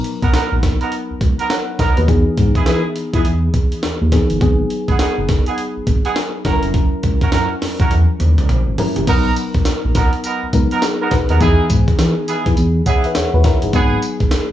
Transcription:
Already playing: fm electric piano F#3 B3 D#4 A#4
0.04 closed hi-hat
0.22 analog synth bass B1, horn section B3 D#4 F#4 A#4, kick, closed hi-hat
0.33 analog synth bass A#1, horn section B3 D#4 F#4 A#4, snare, closed hi-hat
0.52 analog synth bass A#1
0.63 kick, snare, closed hi-hat
0.80 horn section B3 D#4 F#4 A#4, closed hi-hat
0.92 closed hi-hat
1.10 analog synth bass C#2
1.21 analog synth bass C#2, kick, closed hi-hat
1.38 horn section B3 D#4 F#4 A#4, closed hi-hat
1.50 fm electric piano C#5 F#5, snare, closed hi-hat
1.79 analog synth bass B1, horn section B3 D#4 F#4 A#4, fm electric piano A#4 D#5, kick, snare, closed hi-hat
1.97 analog synth bass D#2, fm electric piano F#4 B4, closed hi-hat
2.08 analog synth bass E2, fm electric piano E3 B3 D#4 G#4, kick, closed hi-hat
2.37 analog synth bass G#2, kick, closed hi-hat
2.55 horn section B3 D#4 E4 G#4, kick, closed hi-hat
2.66 analog synth bass E3, horn section B3 D#4 E4 G#4, snare, closed hi-hat
2.96 analog synth bass E3, closed hi-hat
3.13 analog synth bass E3, horn section B3 D#4 E4 G#4, kick, closed hi-hat
3.25 analog synth bass E2, closed hi-hat
3.54 kick, closed hi-hat
3.72 closed hi-hat
3.83 analog synth bass D#2, snare, closed hi-hat
4.01 analog synth bass D#2
4.12 fm electric piano E3 B3 D#4 G#4, kick, snare, closed hi-hat
4.30 analog synth bass G1, closed hi-hat
4.41 analog synth bass G#1, fm electric piano F#3 B3 D#4 G#4, kick, closed hi-hat
4.70 closed hi-hat
4.88 analog synth bass G#1, horn section B3 D#4 F#4 G#4, kick, closed hi-hat
4.99 analog synth bass F#1, horn section B3 D#4 F#4 G#4, snare, closed hi-hat
5.18 analog synth bass F#1
5.29 kick, snare, closed hi-hat
5.46 horn section B3 D#4 F#4 G#4, closed hi-hat
5.58 closed hi-hat
5.77 analog synth bass G#1
5.87 analog synth bass G#1, kick, closed hi-hat
6.04 horn section B3 D#4 F#4 G#4, closed hi-hat
6.16 snare, closed hi-hat
6.45 analog synth bass F#1, fm electric piano F#3 C#4 E4 A4, horn section C#4 E4 F#4 A#4, kick, snare, closed hi-hat
6.53 fm electric piano A#4
6.63 analog synth bass F1, closed hi-hat
6.74 analog synth bass F#1, kick, closed hi-hat
7.03 analog synth bass C#2, kick, closed hi-hat
7.21 horn section C#4 E4 F#4 A#4, kick, closed hi-hat
7.32 analog synth bass F#2, horn section C#4 E4 F#4 A#4, snare, closed hi-hat
7.62 analog synth bass F#2, snare, open hi-hat
7.79 analog synth bass F#2, horn section C#4 E4 F#4 A#4, kick, closed hi-hat
7.91 analog synth bass E2, closed hi-hat, high tom
8.20 analog synth bass D#2, closed hi-hat, mid tom
8.38 analog synth bass C#2, closed hi-hat, mid tom
8.49 analog synth bass A#1, closed hi-hat, mid tom
8.68 analog synth bass G#1
8.78 fm electric piano F#3 C#4 E4 A#4, floor tom, open hi-hat
8.96 analog synth bass F#1, closed hi-hat, floor tom
9.07 analog synth bass B1, fm electric piano F#3 B3 D#4 A#4, horn section B3 D#4 F#4 A#4, kick, closed hi-hat, crash, tambourine
9.36 closed hi-hat, tambourine
9.54 analog synth bass B1, kick, closed hi-hat
9.65 analog synth bass A#1, snare, closed hi-hat, tambourine
9.85 analog synth bass A#1
9.95 horn section B3 D#4 F#4 A#4, kick, snare, closed hi-hat, tambourine
10.13 closed hi-hat
10.24 horn section B3 D#4 F#4 A#4, closed hi-hat, tambourine
10.43 analog synth bass C#2
10.53 analog synth bass C#2, fm electric piano F#3 B3 D#4 A#4, kick, closed hi-hat, tambourine
10.71 horn section B3 D#4 F#4 A#4, closed hi-hat
10.82 fm electric piano D#4 G#4, snare, closed hi-hat, tambourine
11.00 horn section B3 D#4 F#4 A#4, fm electric piano D#4 A#4
11.11 analog synth bass B1, fm electric piano F#4 B4, kick, snare, closed hi-hat
11.29 analog synth bass D#2, horn section B3 D#4 F#4 A#4, fm electric piano A#4 D#5, closed hi-hat
11.40 analog synth bass E2, fm electric piano E3 B3 D#4 G#4, horn section B3 D#4 E4 G#4, kick, closed hi-hat, tambourine
11.70 analog synth bass G#2, kick, closed hi-hat, tambourine
11.88 kick, closed hi-hat
11.99 analog synth bass E3, snare, closed hi-hat, tambourine
12.28 analog synth bass E3, horn section B3 D#4 E4 G#4, closed hi-hat, tambourine
12.46 analog synth bass E3, kick, closed hi-hat
12.57 analog synth bass E2, closed hi-hat, tambourine
12.86 horn section B3 D#4 E4 G#4, fm electric piano C#5 F#5, kick, closed hi-hat, tambourine
13.04 fm electric piano B4 E5, closed hi-hat
13.15 analog synth bass D#2, fm electric piano G#4 C#5, snare, closed hi-hat, tambourine
13.34 analog synth bass D#2, fm electric piano F#4 B4
13.44 fm electric piano E4 A#4, kick, snare, closed hi-hat
13.62 analog synth bass G1, fm electric piano D#4 G#4, closed hi-hat
13.73 analog synth bass G#1, fm electric piano F#3 B3 D#4 G#4, horn section B3 D#4 F#4 G#4, kick, closed hi-hat, tambourine
14.02 closed hi-hat, tambourine
14.20 analog synth bass G#1, kick, closed hi-hat
14.31 analog synth bass F#1, snare, closed hi-hat, tambourine

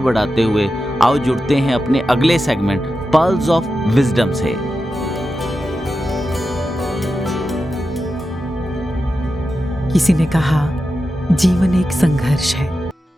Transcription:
Already playing: synth drone A1 E2, ambient pad C3 B3 A4, synth texture G3 G4
3.29 kettle gongs A3
8.94 kettle gongs C2
9.52 synth texture G3 G4

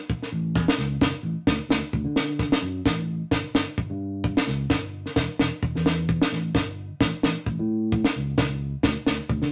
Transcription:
0.10 kick
0.23 snare
0.32 fingered electric bass A1
0.55 fingered electric bass E2, kick, snare
0.68 snare
0.78 fingered electric bass C#2, snare
1.01 fingered electric bass F#1, kick, snare
1.23 fingered electric bass A1
1.47 fingered electric bass D2, kick, snare
1.69 fingered electric bass D2, snare
1.93 fingered electric bass D2, kick
2.05 fingered electric bass D3
2.16 snare
2.39 kick, snare
2.52 snare
2.62 fingered electric bass F#2
2.86 fingered electric bass A1, kick, snare
3.31 fingered electric bass G1, kick, snare
3.54 fingered electric bass G1, snare
3.78 fingered electric bass G1, kick
3.90 fingered electric bass G2
4.24 kick
4.37 snare
4.47 fingered electric bass C#2, snare
4.70 fingered electric bass G1, kick, snare
5.06 snare
5.16 fingered electric bass E1, kick, snare
5.39 fingered electric bass E1, snare
5.62 fingered electric bass E1, kick
5.75 fingered electric bass E2, snare
5.86 snare
6.09 kick
6.22 snare
6.32 fingered electric bass A1, snare
6.55 fingered electric bass G1, kick, snare
7.00 fingered electric bass A1, kick, snare
7.23 fingered electric bass A1, snare
7.46 fingered electric bass A1, kick
7.59 fingered electric bass A2
7.92 kick
8.04 snare
8.16 fingered electric bass C#2
8.38 fingered electric bass C#2, kick, snare
8.83 fingered electric bass D2, kick, snare
9.07 fingered electric bass D2, snare
9.29 fingered electric bass D2, kick
9.42 fingered electric bass D3, snare

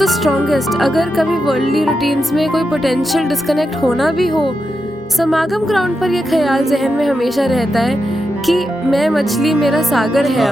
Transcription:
0.07 felt piano F2 F6, cello G#4
0.22 felt piano G#3
0.36 felt piano F4 G4, cello G4
0.53 felt piano C3
0.67 felt piano G#3 D6, cello F4
0.82 felt piano C3
0.96 felt piano F4 G4, cello G4
1.12 felt piano G#3
1.26 cello G#4, felt piano C6
1.41 felt piano C3
1.56 felt piano F4 G4
1.71 felt piano G#3
1.85 felt piano A#2 A#5, cello F4
2.02 felt piano C4
2.16 felt piano D4 F4, cello G4
2.32 felt piano F3
2.46 felt piano C4 C6, cello F4
2.62 felt piano F3
2.78 felt piano D4 F4
2.93 felt piano C4
3.08 cello G4, felt piano G5
3.24 felt piano F3
3.40 felt piano D4 F4
3.56 felt piano C4
3.70 felt piano F2 F5, cello G#4
3.87 felt piano G#3
4.03 felt piano C4 G4
4.19 felt piano C3
4.36 felt piano G#3
4.52 felt piano C3
4.67 felt piano C4 G4
4.83 felt piano G#3
5.15 felt piano C3
5.30 felt piano C4 G4
5.46 felt piano G#3
5.61 felt piano G2, cello A#3
5.82 felt piano D3
6.03 felt piano A#3
6.22 cello C4, felt piano F4
6.44 felt piano G4
6.66 felt piano A#4
6.83 cello A#3, felt piano F5
7.07 felt piano A#4
7.27 felt piano G4
7.43 felt piano F2, cello G#3
7.67 felt piano C3
7.87 felt piano C4
8.08 felt piano F4
8.28 felt piano G4
8.36 cello G3
8.48 felt piano C5
8.65 cello F3, felt piano F5
8.88 felt piano C5
8.98 cello G#3
9.09 felt piano G4
9.26 felt piano A#2, cello A#3
9.50 felt piano F3
9.69 felt piano C4
9.89 felt piano D4
10.09 felt piano F4
10.18 cello C4
10.29 felt piano C5

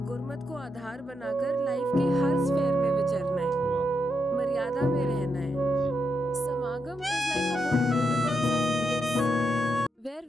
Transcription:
Already playing: upright piano B1 B2 G#3 E4 D#5
1.24 french horn C#5
1.78 french horn B4
1.93 upright piano C#2 C#3 F3 C#4 B4
2.47 french horn C#5
3.20 french horn C#5
3.38 french horn B4
4.11 french horn C#5
4.64 french horn B4
4.80 upright piano C#2 C#3 F#3 E4 B4
5.55 french horn C#5
5.91 french horn B4
7.01 harmonica G#5
7.34 upright piano F#3 E4 B4
7.56 harmonica F#5
7.71 upright piano B1 A#2 B2 D#3 B4
7.93 harmonica E5
8.29 harmonica D#5
8.42 upright piano A#2 D#4 B4
9.01 harmonica D#5
9.15 upright piano A#2 D#4 B4
9.20 harmonica C#5

